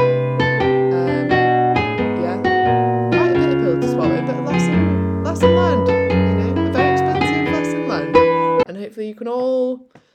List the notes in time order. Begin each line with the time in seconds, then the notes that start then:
Already playing: C3 A3 D4 B4
0.40 A4
0.60 C3 G4
1.07 D4
1.29 B2 F#4
1.75 A2 G#4
1.98 G#2 B3
2.44 F#4
2.65 A#2
3.12 B2 F4
3.34 C#3
3.82 B3
4.03 E3 E4
4.50 F3 G#4
4.72 F#2 A3 E4
5.40 F#2 B4
5.88 A4
6.10 F#2 G#4
6.56 E4
6.77 C#3 F#4
7.15 G4
7.21 D3 G#4
7.46 E3 D4
7.92 D4
8.14 E3 B4
8.59 A4